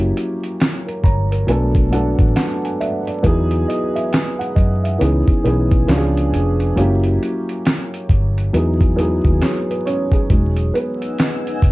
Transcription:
Already playing: F#1 F#3 A#3 C#4 E4 G4
0.17 closed hi-hat
0.44 closed hi-hat
0.60 snare, clap, closed hi-hat
0.87 A#4, closed hi-hat
1.04 G1 C#5 A#5, kick, closed hi-hat
1.31 A#4, closed hi-hat
1.47 B1 F#3 A3 B3 D4 A4 G#5, closed hi-hat
1.75 kick, closed hi-hat
1.91 F#3 A3 B3 D4 A4 F#5, closed hi-hat
2.19 A1, kick, closed hi-hat
2.36 F#5, snare, clap, closed hi-hat
2.64 G#5, closed hi-hat
2.80 D5 E5, closed hi-hat
3.07 D5, closed hi-hat
3.23 E2 F#3 B3 D#4 E4 G#4, kick, closed hi-hat
3.51 closed hi-hat
3.68 D#5, closed hi-hat
3.95 E5, closed hi-hat
4.12 G#5, snare, clap, closed hi-hat
4.39 F#5, closed hi-hat
4.55 F#2 D#5, kick, closed hi-hat
4.84 E5, closed hi-hat
4.98 C#2 E3 B3 C#4 D#4 G#4, closed hi-hat
5.28 muted fingered electric bass stroke, kick, closed hi-hat
5.43 B1 E3 B3 C#4 D#4 G#4, closed hi-hat
5.71 kick, closed hi-hat
5.87 C#2 F3 B3 C#4 D4 F#4, snare, clap, closed hi-hat
5.97 G#4
6.17 closed hi-hat
6.33 F1, closed hi-hat
6.60 closed hi-hat
6.76 F#1 F#3 A#3 C#4 E4 G4, closed hi-hat
7.04 closed hi-hat
7.23 closed hi-hat
7.49 closed hi-hat
7.65 snare, clap, closed hi-hat
7.94 closed hi-hat
8.09 G1, kick, closed hi-hat
8.38 closed hi-hat
8.53 E2 F#3 B3 D#4 E4 G#4, closed hi-hat
8.81 kick, closed hi-hat
8.96 F#3 B3 D#4 E4 G#4, closed hi-hat
9.25 D#2, kick, closed hi-hat
9.42 C#5, snare, clap, closed hi-hat
9.70 B4, closed hi-hat
9.85 C#4 C#5, closed hi-hat
10.12 G#4, kick, closed hi-hat
10.30 E1 F#3 G#3 D#4 F#5 G#5 E6, kick, closed hi-hat, shaker
10.56 closed hi-hat, shaker
10.74 B3 B4, closed hi-hat, shaker
11.02 closed hi-hat, shaker
11.18 snare, clap, closed hi-hat, shaker
11.46 closed hi-hat, shaker
11.62 F#1, kick, closed hi-hat

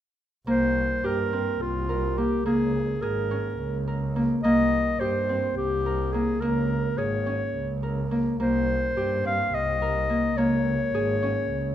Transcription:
0.47 C2 A#3 C5
1.04 G2 G4 A#4
1.33 C4
1.61 C2 F4
1.89 A#4
2.18 A#3 G4
2.46 C#2 A#3 G#4
3.02 G#1 G#4 A#4
3.31 C#4
3.59 C#2
3.88 A#4
4.16 A#3
4.43 C2 A#3 D#5
5.00 G2 G4 C5
5.29 C4
5.56 C2 G4
5.86 A#4
6.12 A#3 G#4
6.41 C#2 A#3 A#4
6.97 G#1 G#4 C#5
7.26 C#4
7.55 C#2
7.83 A#4
8.11 A#3
8.39 C2 A#3 C5
8.97 G2 G4
9.25 C4 F5
9.53 C2 D#5
9.82 A#4
10.10 A#3
10.37 C#2 A#3 C#5
10.94 G#1 G#4
11.23 C#4
11.50 C#2

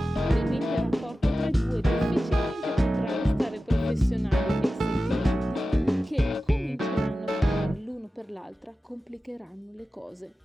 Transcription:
Already playing: G#4
0.00 E1
0.16 F1 E4 A#4 D#5, snare, closed hi-hat
0.30 F#1 E3 G#3 A#3 D#4, kick, closed hi-hat
0.46 closed hi-hat
0.61 E4 A#4 E5, closed hi-hat
0.77 A#1, closed hi-hat
0.93 snare
1.09 closed hi-hat
1.23 C#2 E4 A#4 D#5, kick, closed hi-hat
1.40 closed hi-hat
1.54 A1, kick, closed hi-hat
1.71 closed hi-hat
1.84 E3 G#3 A#3 E4 F#4 A#4 D#5, kick, closed hi-hat
2.01 A#1 G#4, closed hi-hat
2.16 snare
2.32 E4 G#4 A#4 D#5, kick, closed hi-hat
2.47 open hi-hat
2.63 E4 A#4 D#5, closed hi-hat
2.77 B1 F#3 A3 C#4 D#4, kick, closed hi-hat
2.94 closed hi-hat
3.08 D#4 A4 C#5, closed hi-hat
3.25 C#2, kick, closed hi-hat
3.40 snare
3.56 closed hi-hat
3.70 D#2 D#4 A4 C#5, kick, closed hi-hat
3.88 closed hi-hat
4.01 B1, kick, closed hi-hat
4.18 closed hi-hat
4.31 F#3 A3 C#4 D#4 A4 C#5, kick, closed hi-hat
4.49 C#2 A4, closed hi-hat
4.64 snare
4.79 A1 A4, closed hi-hat
4.94 A1, open hi-hat
5.11 A#1 D#4 A4 C#5, snare, closed hi-hat
5.24 B1 F#3 A3 C#4 F#4, kick, closed hi-hat
5.41 closed hi-hat
5.56 D#4 A4 D#5, closed hi-hat
5.72 D#2, kick, closed hi-hat
5.87 F#2, snare
6.04 closed hi-hat
6.18 B2 D#4 A4 C#5, kick, closed hi-hat
6.35 closed hi-hat
6.49 C#3, kick
6.79 F#3 A3 C#4 D#4 F#4 A4 C#5
6.97 C#2 A4
7.28 D#4 A4 C#5
7.42 F#1 E3 G#3 A#3 D#4 E4 G#4 A#4 D#5, kick, crash

